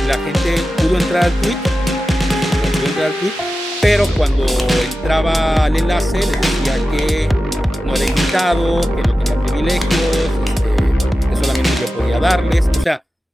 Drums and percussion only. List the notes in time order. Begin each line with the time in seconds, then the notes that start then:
0.13 closed hi-hat
0.35 kick, snare
0.57 snare, closed hi-hat
0.78 kick, snare, closed hi-hat
1.00 snare, closed hi-hat
1.22 kick, snare
1.44 snare, closed hi-hat
1.65 kick, snare
1.87 snare, closed hi-hat
2.09 kick, snare
2.21 snare
2.30 snare, closed hi-hat
2.42 snare
2.52 kick, snare, closed hi-hat
2.64 snare
2.74 snare, closed hi-hat
2.86 snare
3.83 kick, crash
4.04 closed hi-hat
4.16 kick
4.26 closed hi-hat
4.48 open hi-hat
4.60 finger snap
4.70 snare, clap
4.81 finger snap
4.91 closed hi-hat
5.35 closed hi-hat
5.57 kick
5.78 closed hi-hat
6.00 closed hi-hat
6.22 open hi-hat
6.34 finger snap
6.43 snare, clap
6.65 snare, closed hi-hat
6.99 finger snap
7.09 kick, closed hi-hat
7.30 kick
7.52 closed hi-hat
7.64 kick
7.74 closed hi-hat
7.96 open hi-hat
8.08 finger snap
8.17 snare, clap
8.29 finger snap
8.39 closed hi-hat
8.83 closed hi-hat
9.04 kick
9.26 closed hi-hat
9.48 closed hi-hat
9.70 open hi-hat
9.81 finger snap
9.91 snare, clap
10.13 snare, closed hi-hat
10.47 finger snap
10.57 kick, closed hi-hat
10.78 kick
11.00 closed hi-hat
11.12 kick
11.22 closed hi-hat
11.44 open hi-hat
11.55 finger snap
11.65 snare, clap
11.77 finger snap
11.87 closed hi-hat
12.30 closed hi-hat
12.52 kick
12.74 closed hi-hat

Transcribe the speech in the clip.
La gente pudo entrar al tweet o sea, pude entrar al tweet, pero cuando entraba al enlace les decía que no era invitado, que no tenía privilegios, este, que solamente yo podía darles. O sea,